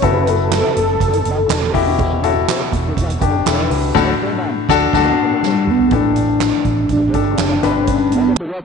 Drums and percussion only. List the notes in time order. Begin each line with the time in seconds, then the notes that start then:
0.02 kick, closed hi-hat
0.27 closed hi-hat
0.51 snare, clap, closed hi-hat
0.77 closed hi-hat
1.00 kick, closed hi-hat
1.13 closed hi-hat
1.25 closed hi-hat
1.49 snare, clap, closed hi-hat
1.74 kick, open hi-hat
1.99 kick, closed hi-hat
2.24 closed hi-hat
2.48 snare, clap, closed hi-hat
2.73 kick, closed hi-hat
2.97 kick, closed hi-hat
3.10 closed hi-hat
3.21 kick, closed hi-hat
3.46 snare, clap, closed hi-hat
3.71 open hi-hat
3.95 kick, snare, crash
4.69 kick, snare
4.93 kick, snare, crash
5.42 snare
5.67 mid tom
5.79 floor tom
5.91 kick, closed hi-hat
6.16 closed hi-hat
6.40 snare, clap, closed hi-hat
6.65 kick, closed hi-hat
6.89 kick, closed hi-hat
7.14 kick, closed hi-hat
7.37 snare, clap, closed hi-hat
7.63 snare, closed hi-hat
7.87 kick, closed hi-hat
8.12 closed hi-hat